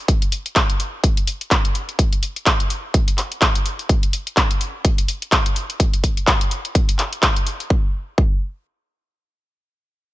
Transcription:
0.08 kick, closed hi-hat
0.22 closed hi-hat
0.32 open hi-hat
0.46 closed hi-hat
0.56 kick, clap, closed hi-hat
0.70 closed hi-hat
0.80 open hi-hat
1.04 kick, closed hi-hat
1.17 closed hi-hat
1.27 open hi-hat
1.41 closed hi-hat
1.51 kick, clap, closed hi-hat
1.65 closed hi-hat
1.75 open hi-hat
1.89 closed hi-hat
1.99 kick, closed hi-hat
2.13 closed hi-hat
2.23 open hi-hat
2.36 closed hi-hat
2.46 kick, clap, closed hi-hat
2.60 closed hi-hat
2.70 open hi-hat
2.94 kick, closed hi-hat
3.08 closed hi-hat
3.18 clap, open hi-hat
3.32 closed hi-hat
3.42 kick, clap, closed hi-hat
3.55 closed hi-hat
3.66 open hi-hat
3.79 open hi-hat
3.89 kick, closed hi-hat
4.03 closed hi-hat
4.13 open hi-hat
4.27 closed hi-hat
4.37 kick, clap, closed hi-hat
4.51 closed hi-hat
4.61 open hi-hat
4.85 kick, closed hi-hat
4.98 closed hi-hat
5.08 open hi-hat
5.22 closed hi-hat
5.32 kick, clap, closed hi-hat
5.46 closed hi-hat
5.56 open hi-hat
5.70 closed hi-hat
5.80 kick, closed hi-hat
5.94 closed hi-hat
6.04 kick, open hi-hat
6.17 closed hi-hat
6.27 kick, clap, closed hi-hat
6.41 closed hi-hat
6.51 open hi-hat
6.65 closed hi-hat
6.75 kick, closed hi-hat
6.89 closed hi-hat
6.99 clap, open hi-hat
7.13 closed hi-hat
7.23 kick, clap, closed hi-hat
7.36 closed hi-hat
7.47 open hi-hat
7.60 open hi-hat
7.70 kick
8.18 kick

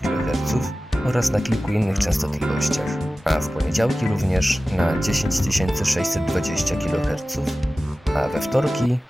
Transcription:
0.04 F2 D3 G3 C4 E4 F5, closed hi-hat, high conga
0.20 A1 D4
0.33 D2 G5, snare, closed hi-hat
0.49 C4, high conga
0.63 A5, closed hi-hat, low conga
0.92 D2 D3 G3 C4 D4 F4, kick, closed hi-hat
1.09 closed hi-hat
1.22 C2 C4, snare, closed hi-hat
1.38 snare, closed hi-hat, high conga
1.52 A1 D4, snare, closed hi-hat
1.68 E4, closed hi-hat
1.82 G2, closed hi-hat, low conga
1.98 kick, high conga
2.11 D2, kick, closed hi-hat
2.28 closed hi-hat
2.41 D2 D3 G3 C4 F4, closed hi-hat
2.57 D4, snare
2.71 D3, snare, closed hi-hat
2.87 C4, closed hi-hat, high conga
3.01 closed hi-hat, low conga
3.17 muted fretless electric bass stroke, closed hi-hat
3.29 D2 D3 G3 C4 D4, kick, closed hi-hat
3.47 closed hi-hat
3.60 D2 C4, kick, snare, closed hi-hat
3.77 snare, high conga
3.89 D3 D4, snare, closed hi-hat
4.06 E4, closed hi-hat, high conga
4.19 D2, open hi-hat, low conga
4.36 kick, high conga
4.49 C2, snare
4.66 snare, low conga
4.79 F2 D3 G3 C4 F4, high tom, high conga
4.95 A1 D4, high tom
5.08 G1, mid tom
5.25 A1 C4, mid tom, high conga
5.39 C2, floor tom, low conga
5.55 D2, floor tom
5.68 D2 D3 G3 C4 E4 A4, kick, closed hi-hat
5.86 closed hi-hat
5.99 E4, muted fretless electric bass stroke, closed hi-hat, high conga
6.15 D2, closed hi-hat
6.27 D3 G3 C4 G4, snare, closed hi-hat
6.45 high conga
6.57 A1 D4, closed hi-hat, low conga
6.74 closed hi-hat, high conga
6.88 D3, closed hi-hat
7.04 kick, snare, closed hi-hat
7.16 C4, closed hi-hat
7.33 D2, closed hi-hat
7.47 snare, closed hi-hat
7.63 kick
7.77 D2, open hi-hat, low conga
7.93 closed hi-hat
8.06 D2 D3 G3 C4 D4 A4, kick, closed hi-hat
8.36 E4, muted fretless electric bass stroke, closed hi-hat, high conga
8.52 D3, closed hi-hat
8.66 D3 G3 C4 E4, snare, closed hi-hat
8.81 closed hi-hat, high conga

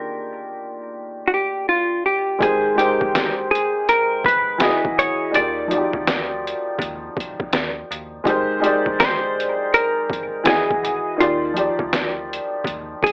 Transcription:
Already playing: D#3 A#3 D4 F4 G4 A#4
1.27 F#4
1.34 G4
1.69 F4
2.06 G4
2.39 G#1 G#3 D#4 G4, kick, closed hi-hat
2.43 G#4 A#4 C5
2.75 G#3 D#4 G4 G5, closed hi-hat
2.79 A#4 C5
3.01 G1, kick
3.15 snare, closed hi-hat
3.51 G#4
3.55 closed hi-hat
3.89 A#4, closed hi-hat
4.24 G#1 B4, kick, closed hi-hat
4.58 E1 E3 E4 F#4 G#4, snare, closed hi-hat
4.63 D#5
4.85 kick
4.98 G#1 C#5, closed hi-hat
5.31 D#2 D#3 D#4 F4, closed hi-hat
5.35 G4 D5
5.67 F3 D#4 F4 F#4, closed hi-hat
5.73 D5
5.78 G4
5.93 D2, kick
6.07 snare, closed hi-hat
6.47 closed hi-hat
6.79 D#2, kick, closed hi-hat
7.17 kick, closed hi-hat
7.40 kick
7.53 D#2, snare, closed hi-hat
7.91 D#2, closed hi-hat
8.24 G#1 G#3 D#4 G4, kick, closed hi-hat
8.28 A#4 C5
8.60 G#3 D#4 G4, closed hi-hat
8.64 A#4 D5
8.86 G1, kick
9.00 C5, snare, closed hi-hat
9.40 closed hi-hat
9.74 A#4, closed hi-hat
10.10 G#1, kick, closed hi-hat
10.44 E1 E3 E4 F#4 G#4, snare, closed hi-hat
10.48 G#4 D#5
10.70 kick
10.84 G#1, closed hi-hat
11.17 D#2 D#3 D#4 F4, closed hi-hat
11.21 G4 D5
11.53 F3 D#4 F4, closed hi-hat
11.57 G4 D5
11.79 D2, kick
11.93 snare, closed hi-hat
12.33 closed hi-hat
12.64 D#2, kick, closed hi-hat
13.03 G#4, kick, closed hi-hat

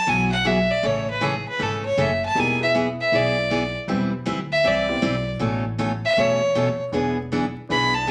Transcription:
Already playing: A5
0.07 B1 E3 F#3 B3 F#4 G#4 G#5
0.32 F#5
0.44 E3 F#3 B3 F#4 G#4 E5
0.71 D5
0.83 A1 C#3 E3 A3 C#4 A4 C#5
1.10 B4
1.21 C#3 E3 A3 C#4 G#4 A4
1.48 B4
1.59 G#1 C#3 E3 A3 C#4 A4
1.85 C#5
1.97 F#1 C#3 E3 A3 C#4 A4 E5
2.25 A5
2.35 E1 E3 G3 A#3 B3 D#4 E4 G4 G#4 A#4
2.39 G#5
2.60 G#3 B3 E4 G#4 B4 E5
2.74 E3 B3 E4 G#4
3.01 E5
3.12 B1 E3 B3 E4 G#4 D5
3.50 E3 B3 E4 G#4
3.87 E1 E3 G3 B3 C4 E4 G4 B4
4.25 D2 E3 G3 C4 E4 B4
4.52 E5
4.64 C2 E3 G3 C4 E4 B4
4.68 D5
4.88 B3 C4 E4 G4 D5
5.02 B1 E3 G3 C4 E4 B4
5.39 A1 B2 E3 A3 C#4 A4
5.78 B2 E3 A3 C#4 A4
6.05 E5
6.17 E2 B2 E3 A3 C#4 A4 C#5
6.55 B2 E3 A3 C#4 A4
6.92 E1 E3 B3 D4 E4 G#4 B4
7.32 E3 B3 D4 G#4
7.69 B1 E3 B3 D4 E4 G#4 B4 B5
7.94 A5
8.07 E3 B3

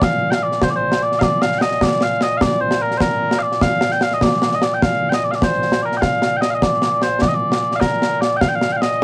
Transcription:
Already playing: A#2
0.02 F5, concert bass drum, snare
0.31 F5 G5, snare
0.43 D5
0.52 snare
0.62 C5, concert bass drum, snare
0.70 D5
0.76 C5
0.92 snare
1.02 D5
1.12 snare
1.19 D5 F5, concert bass drum, snare
1.42 F5, snare
1.52 snare
1.59 D#5 G5, snare
1.71 snare
1.81 D5, concert bass drum, snare
1.91 snare
2.01 F5, snare
2.21 D#5, snare
2.37 F5, concert bass drum, snare
2.42 D5
2.61 C5
2.71 snare
2.82 A#4
2.91 snare
2.97 C5, concert bass drum, snare
3.01 A#4
3.31 snare
3.39 D5 F5
3.52 snare
3.61 F5, concert bass drum, snare
3.81 snare
3.91 G5, snare
4.01 F5, snare
4.11 D#5, snare
4.21 D5, concert bass drum, snare
4.32 snare
4.42 snare
4.51 D#5, snare
4.62 D5, snare
4.74 G5
4.82 F5, concert bass drum, snare
5.09 G5, snare
5.14 D#5
5.24 D5
5.31 F5, snare
5.35 D5
5.42 C5, concert bass drum, snare
5.62 snare
5.72 snare
5.82 A#4 D5
5.92 snare
5.97 G5
6.01 F5, concert bass drum, snare
6.22 snare
6.37 G5
6.41 D#5, snare
6.50 F5
6.55 D#5
6.62 D5, concert bass drum, snare
6.82 snare
7.02 C5, snare
7.21 D5, concert bass drum, snare
7.28 D#5
7.34 D5
7.52 snare
7.72 snare
7.76 F5
7.80 A#4, concert bass drum, snare
8.02 snare
8.21 D5, snare
8.37 G5
8.41 F5, concert bass drum, snare
8.49 G5
8.55 F5
8.62 snare
8.73 G5
8.77 F5
8.82 D#5, snare

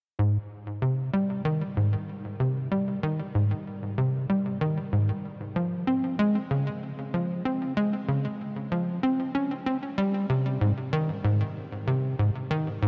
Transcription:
0.19 G#2
0.82 C3
1.13 G3
1.45 D#3
1.77 G#2
2.40 C3
2.71 G3
3.03 D#3
3.35 G#2
3.98 C3
4.29 G3
4.61 D#3
4.93 G#2
5.56 F3
5.87 C4
6.19 G#3
6.51 C#3
7.14 F3
7.45 C4
7.77 G#3
8.08 C#3
8.72 F3
9.03 C4
9.35 C#4
9.66 C4
9.98 G3
10.29 C3
10.61 G#2
10.93 D#3
11.24 G#2
11.87 C3
12.19 G#2
12.51 D#3
12.82 G#2

